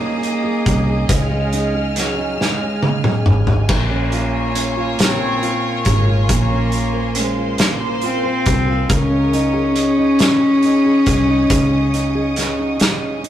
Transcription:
0.00 0.62 C#2 medium
0.00 1.11 A#3 loud
0.00 0.66 C#4 medium
0.00 0.21 D#4 medium
0.00 0.43 G#4 medium
0.00 3.26 G#4 loud
0.00 3.66 G#4 medium
0.00 3.66 D#5 medium
0.00 8.86 G#5 medium
0.00 1.07 D#6 medium
0.22 0.86 D#4 medium
0.22 closed hi-hat soft
0.44 1.74 G#4 medium
0.66 1.07 C2 loud
0.66 1.30 C#4 medium
0.66 kick medium
0.66 closed hi-hat medium
0.87 1.52 D#4 medium
1.08 3.22 C#2 medium
1.08 2.39 C#3 medium
1.08 3.66 F6 medium
1.08 kick loud
1.08 closed hi-hat medium
1.14 2.02 G#3 loud
1.30 1.95 C#4 medium
1.53 2.17 D#4 medium
1.53 closed hi-hat soft
1.75 3.04 G#4 medium
1.96 2.61 C#4 medium
1.96 snare soft
1.96 closed hi-hat medium
2.00 2.44 F#3 medium
2.18 2.83 D#4 medium
2.40 3.78 C#3 medium
2.40 3.27 G#3 medium
2.40 snare medium
2.62 3.26 C#4 medium
2.83 3.45 D#4 medium
2.83 high tom medium
3.04 3.78 G#4 medium
3.04 mid tom medium
3.26 3.67 G#1 medium
3.26 3.91 C#4 medium
3.26 mid tom medium
3.46 3.77 D#4 medium
3.46 floor tom medium
3.69 5.82 A#1 loud
3.69 4.97 A#2 medium
3.69 5.02 A#3 loud
3.69 8.86 A#4 medium
3.69 7.12 C#5 loud
3.69 8.86 F5 medium
3.69 8.86 C6 medium
3.69 kick loud
3.69 crash medium
3.91 4.54 C#4 medium
4.12 4.76 F4 medium
4.12 closed hi-hat soft
4.55 5.85 C#4 medium
4.55 closed hi-hat medium
4.77 5.41 F4 medium
4.98 6.28 A#2 medium
4.98 5.87 C4 medium
4.98 snare loud
4.98 closed hi-hat medium
5.42 6.05 F4 medium
5.42 closed hi-hat soft
5.85 6.27 G#1 medium
5.85 6.51 C#4 medium
5.85 kick medium
5.85 closed hi-hat medium
5.90 6.29 G#3 medium
6.07 6.72 F4 medium
6.29 8.42 A#1 medium
6.29 7.57 A#2 medium
6.29 7.21 A#3 loud
6.29 kick loud
6.29 closed hi-hat loud
6.51 7.15 C#4 medium
6.72 7.36 F4 medium
6.72 closed hi-hat medium
6.93 8.22 C5 medium
7.15 8.26 C#4 medium
7.15 8.86 C5 loud
7.15 closed hi-hat medium
7.19 7.63 G#3 medium
7.37 8.01 F4 medium
7.58 8.98 A#2 medium
7.58 8.07 A#3 loud
7.58 snare loud
7.58 closed hi-hat medium
8.01 8.67 F4 medium
8.01 closed hi-hat soft
8.06 8.94 C4 loud
8.23 8.98 C5 medium
8.46 8.87 C2 medium
8.46 kick medium
8.46 closed hi-hat medium
8.68 8.98 F4 medium
8.89 11.03 C#2 loud
8.89 10.19 C#3 medium
8.89 13.25 C#4 loud
8.89 13.29 G#4 medium
8.89 9.76 A#4 loud
8.89 13.29 D#5 medium
8.89 13.29 C#6 medium
8.89 13.29 D#6 medium
8.89 kick loud
8.89 closed hi-hat medium
9.10 9.74 C#4 medium
9.33 9.96 D#4 medium
9.33 closed hi-hat medium
9.53 10.84 G#4 medium
9.75 10.41 C#4 medium
9.75 12.37 G#4 loud
9.75 closed hi-hat medium
9.97 10.62 D#4 medium
10.19 snare loud
10.19 closed hi-hat medium
10.41 11.07 C#4 medium
10.62 11.26 D#4 medium
10.62 closed hi-hat soft
10.85 12.14 G#4 medium
11.06 11.48 C2 medium
11.06 11.70 C#4 medium
11.06 kick medium
11.06 closed hi-hat medium
11.27 11.92 D#4 medium
11.50 13.29 C#2 loud
11.50 12.79 C#3 medium
11.50 kick loud
11.50 closed hi-hat loud
11.71 12.37 C#4 medium
11.94 12.58 D#4 medium
11.94 closed hi-hat soft
12.15 13.29 G#4 medium
12.36 13.02 C#4 medium
12.36 12.80 F#4 medium
12.36 snare soft
12.36 closed hi-hat medium
12.59 13.22 D#4 medium
12.80 13.29 C#3 medium
12.80 13.29 G#4 medium
12.80 snare loud
12.80 closed hi-hat medium
13.02 13.29 C#4 soft
13.23 13.29 D#4 medium
13.23 closed hi-hat soft

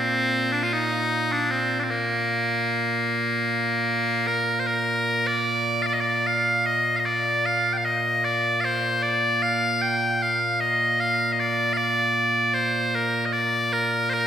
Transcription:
0.00 14.27 A#2 medium
0.00 1.91 A#3 medium
0.00 0.52 C4 loud
0.52 0.63 D4 medium
0.63 0.73 F4 medium
0.73 1.32 D#4 loud
1.32 1.51 D4 loud
1.51 1.79 C4 medium
1.79 1.91 C4 medium
1.79 1.83 D4 medium
1.91 4.27 A#3 medium
4.27 4.60 A#4 medium
4.60 4.67 C5 medium
4.67 5.27 A#4 medium
5.27 5.82 D5 loud
5.82 5.94 D5 medium
5.82 5.86 F5 medium
5.94 6.01 D#5 medium
6.01 6.27 D5 medium
6.27 6.66 F5 loud
6.66 6.96 D#5 medium
6.96 7.05 D#5 medium
6.96 6.99 F5 medium
7.05 7.46 D5 loud
7.46 7.73 F5 loud
7.73 7.78 G5 medium
7.78 7.85 F5 medium
7.85 8.24 D#5 loud
8.24 8.61 D5 medium
8.61 9.02 C5 medium
8.61 8.65 F5 medium
9.02 9.42 D5 loud
9.42 9.82 F5 loud
9.82 10.22 G5 loud
10.22 10.60 F5 medium
10.60 11.00 D#5 loud
11.00 11.32 F5 loud
11.32 11.40 D#5 medium
11.40 11.73 D5 medium
11.73 12.54 D5 loud
11.73 11.77 F5 loud
12.54 12.95 C5 medium
12.95 13.26 A#4 medium
13.26 13.33 D#5 medium
13.33 13.73 D5 loud
13.73 14.10 A#4 medium
14.10 14.27 A#4 loud
14.10 14.13 C5 loud

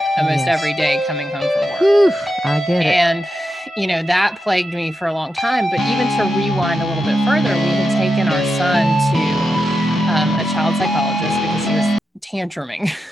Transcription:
0.00 0.60 G5 medium
0.58 0.79 E5 medium
0.80 1.43 C5 medium
1.42 1.63 D5 medium
1.62 2.26 E5 medium
2.27 2.45 F#5 medium
2.47 4.93 E5 medium
5.38 5.81 G5 medium
5.78 6.18 C#3 medium
5.78 6.18 G#3 medium
5.78 6.19 C#4 medium
5.78 7.53 G#5 medium
6.20 6.58 C#3 medium
6.20 6.58 G#3 medium
6.63 7.01 C#3 medium
6.63 7.01 G#3 medium
7.04 7.42 C#3 medium
7.04 7.43 G#3 medium
7.45 7.85 C#3 medium
7.45 7.86 G#3 medium
7.45 7.86 C#4 medium
7.45 8.33 E5 medium
7.87 8.26 C#3 medium
7.87 8.26 G#3 medium
8.30 8.70 C#3 medium
8.30 8.70 G#3 medium
8.30 8.70 C#4 medium
8.30 8.74 C#5 medium
8.74 9.11 C#3 medium
8.74 9.11 G#3 medium
8.74 9.15 A5 medium
9.14 9.54 E3 medium
9.14 9.54 G#3 medium
9.14 9.54 B3 loud
9.14 10.85 B5 loud
9.55 9.95 E3 medium
9.55 9.95 G#3 medium
9.55 9.96 B3 medium
9.96 10.35 E3 medium
9.96 10.35 G#3 medium
10.39 10.77 E3 medium
10.39 10.77 G#3 medium
10.80 11.19 E3 medium
10.80 11.19 G#3 medium
10.85 11.70 G#5 medium
11.22 11.62 E3 medium
11.22 11.63 G#3 medium
11.22 11.63 B3 medium
11.65 11.98 E3 medium
11.65 11.98 G#3 medium
11.65 11.98 E5 medium

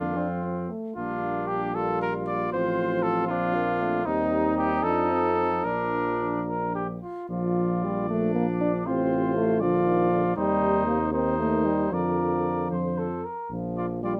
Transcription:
0.00 0.68 F2 soft
0.00 0.18 D3 soft
0.00 0.15 A#3 soft
0.00 0.18 D4 soft
0.00 0.70 F4 soft
0.16 0.70 F3 soft
0.16 0.70 C4 soft
0.16 0.28 D4 soft
0.43 0.71 C4 soft
0.70 0.96 A3 soft
0.96 2.49 A#1 soft
0.96 2.54 G3 soft
0.96 1.71 A#3 soft
0.96 1.71 D4 soft
0.96 1.49 F4 medium
1.48 1.77 G4 soft
1.75 2.56 A#3 soft
1.75 2.51 F4 soft
1.75 2.01 A4 medium
2.02 2.13 A#4 soft
2.27 2.52 D5 medium
2.52 3.31 A1 soft
2.52 3.29 F3 soft
2.52 4.05 C4 soft
2.52 3.32 F4 soft
2.52 3.04 C5 medium
3.03 3.27 A4 medium
3.27 4.06 A#1 soft
3.27 3.56 F3 soft
3.27 4.05 D4 soft
3.27 4.07 F4 medium
3.54 3.82 A#3 soft
3.81 4.06 A3 medium
4.05 4.85 D#2 soft
4.05 4.82 G3 soft
4.05 4.85 C4 soft
4.05 5.62 D#4 soft
4.05 4.57 D#4 medium
4.58 4.85 G4 medium
4.83 5.65 F2 soft
4.83 5.64 F3 soft
4.83 5.12 D4 soft
4.83 5.66 A4 medium
5.11 5.37 C4 soft
5.38 5.66 C4 soft
5.64 7.00 A#1 soft
5.64 7.00 F3 soft
5.64 7.02 D4 soft
5.64 6.41 D4 soft
5.64 6.47 A#4 medium
6.48 6.73 A#4 soft
6.75 6.87 G4 soft
7.03 7.29 F4 soft
7.29 8.88 A#1 soft
7.29 7.85 F3 soft
7.29 8.05 F4 soft
7.29 8.83 D5 soft
7.84 8.09 G3 medium
8.09 8.82 F3 soft
8.09 8.35 A3 medium
8.09 8.88 D4 soft
8.35 8.47 A#3 medium
8.61 8.72 D4 medium
8.86 9.63 A1 medium
8.86 9.63 C3 medium
8.86 9.36 C4 medium
8.86 9.61 F4 soft
8.86 9.62 C5 soft
9.37 9.64 A3 medium
9.61 10.36 A#1 medium
9.61 9.87 D3 medium
9.61 10.36 F3 medium
9.61 10.34 F4 soft
9.61 10.36 D5 medium
9.86 10.11 D#3 medium
10.12 10.23 D3 soft
10.36 11.89 D#2 medium
10.36 11.14 C3 medium
10.36 10.86 G3 medium
10.36 11.09 D#4 medium
10.36 11.09 C5 medium
10.87 10.99 A#3 medium
11.13 11.91 D#3 medium
11.13 11.39 C4 medium
11.13 11.93 D#4 soft
11.13 11.95 C5 soft
11.39 11.67 A3 medium
11.65 11.93 G3 soft
11.91 12.70 F2 soft
11.91 13.08 D3 soft
11.91 13.24 F3 medium
11.91 12.71 A#4 soft
11.91 12.70 D5 soft
12.71 13.23 F2 soft
12.71 13.23 C5 soft
12.71 13.00 C5 soft
12.98 13.26 A4 soft
13.24 13.51 A#4 soft
13.50 14.17 A#1 soft
13.50 13.99 F3 medium
13.77 13.87 F4 soft
13.77 13.87 D5 soft
14.03 14.20 G3 medium
14.03 14.13 F4 soft
14.03 14.13 D5 soft

